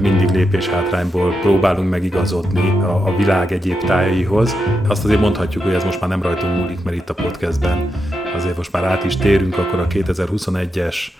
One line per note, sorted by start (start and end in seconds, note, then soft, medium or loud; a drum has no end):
0.04 0.28 G1 loud
0.04 0.25 F4 loud
0.04 0.23 A4 loud
0.04 0.22 B4 loud
0.24 muted clean electric guitar stroke soft
0.36 0.50 G1 medium
0.36 muted clean electric guitar stroke soft
0.55 0.66 F4 medium
0.55 0.67 A4 medium
0.55 0.66 B4 medium
0.67 0.88 F4 medium
0.67 0.89 A4 medium
0.67 0.89 B4 medium
0.99 muted clean electric guitar stroke soft
1.17 1.29 F4 soft
1.17 1.30 A4 medium
1.17 1.29 B4 medium
1.30 1.43 E4 medium
1.30 1.43 G#4 medium
1.30 1.44 A#4 loud
1.30 muted upright bass stroke soft
1.43 1.60 F4 medium
1.43 1.61 A4 medium
1.43 1.61 B4 loud
1.50 1.73 A1 medium
1.62 muted clean electric guitar stroke medium
1.81 muted clean electric guitar stroke medium
1.94 muted clean electric guitar stroke soft
2.12 2.22 G2 medium
2.12 2.24 F4 medium
2.12 2.25 A4 medium
2.12 2.25 B4 medium
2.25 muted clean electric guitar stroke soft
2.44 2.54 F#1 medium
2.44 muted clean electric guitar stroke soft
2.56 2.80 G1 loud
2.56 2.78 F4 medium
2.56 2.75 A4 medium
2.56 2.75 D5 medium
2.75 muted clean electric guitar stroke soft
2.88 3.03 G1 medium
2.88 muted clean electric guitar stroke soft
3.07 3.18 F4 medium
3.07 3.19 A4 medium
3.07 3.19 B4 medium
3.19 3.41 F4 medium
3.19 3.41 A4 medium
3.19 3.42 B4 medium
3.51 muted clean electric guitar stroke soft
3.70 3.81 F4 medium
3.70 3.82 A4 medium
3.70 3.82 B4 medium
3.82 3.98 F1 medium
3.82 4.12 F4 medium
3.82 4.13 A4 medium
3.82 4.13 B4 medium
4.14 4.30 A1 medium
4.14 muted clean electric guitar stroke soft
4.33 4.44 B1 medium
4.33 muted clean electric guitar stroke soft
4.46 4.59 E4 medium
4.46 4.59 G#4 loud
4.46 4.59 A#4 loud
4.59 4.76 F4 medium
4.59 4.76 A4 loud
4.59 4.77 B4 loud
4.66 4.79 A1 loud
4.78 4.93 G1 medium
4.78 muted clean electric guitar stroke soft
4.97 5.07 C#2 medium
4.97 muted clean electric guitar stroke soft
5.09 5.34 D2 loud
5.09 5.30 F4 medium
5.09 5.29 C5 medium
5.09 5.27 E5 loud
5.28 muted clean electric guitar stroke soft
5.41 5.56 D2 medium
5.41 muted clean electric guitar stroke soft
5.60 5.71 F4 soft
5.60 5.72 C5 medium
5.60 5.72 E5 medium
5.73 5.94 F4 medium
5.73 5.94 C5 medium
5.73 5.95 E5 medium
6.05 muted clean electric guitar stroke soft
6.24 6.35 F4 medium
6.24 6.36 C5 medium
6.24 6.35 E5 medium
6.36 6.66 F4 medium
6.36 6.66 C5 medium
6.36 6.67 E5 medium
6.36 muted upright bass stroke soft
6.56 6.79 F2 medium
6.68 muted clean electric guitar stroke soft
6.86 muted clean electric guitar stroke soft
6.99 muted clean electric guitar stroke soft
7.18 7.28 D3 loud
7.18 7.29 F4 medium
7.18 7.30 C5 medium
7.18 7.30 E5 medium
7.30 muted clean electric guitar stroke soft
7.50 7.60 C#2 medium
7.50 muted clean electric guitar stroke soft
7.62 7.87 D2 loud
7.62 7.83 F4 medium
7.62 7.81 C5 medium
7.62 7.81 F5 loud
7.81 muted clean electric guitar stroke soft
7.94 8.09 D2 medium
7.94 muted clean electric guitar stroke soft
8.12 8.24 F4 medium
8.12 8.24 C5 medium
8.12 8.24 E5 medium
8.25 8.46 F4 medium
8.25 8.47 C5 medium
8.25 8.47 E5 medium
8.57 muted clean electric guitar stroke soft
8.76 8.87 F4 soft
8.76 8.88 C5 medium
8.76 8.88 E5 medium
8.89 9.10 F4 medium
8.89 9.08 C5 medium
8.89 9.07 E5 medium
8.89 muted upright bass stroke soft
9.08 9.32 C2 medium
9.08 muted clean electric guitar stroke soft
9.20 9.38 F4 medium
9.20 9.38 C5 medium
9.20 9.39 E5 medium
9.40 muted clean electric guitar stroke soft
9.52 9.82 F4 medium
9.52 9.82 C5 medium
9.52 9.83 E5 medium
9.84 9.98 F2 medium
9.84 muted clean electric guitar stroke soft
10.03 10.11 C#2 medium
10.03 muted clean electric guitar stroke soft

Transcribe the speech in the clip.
mindig lépés hátrányból próbálunk megigazodni a, a világ egyéb tájaihoz. Azt azért mondhatjuk, hogy ez most már nem rajtunk múlik, mert itt a podcastben azért most már át is térünk akkor a 2021-es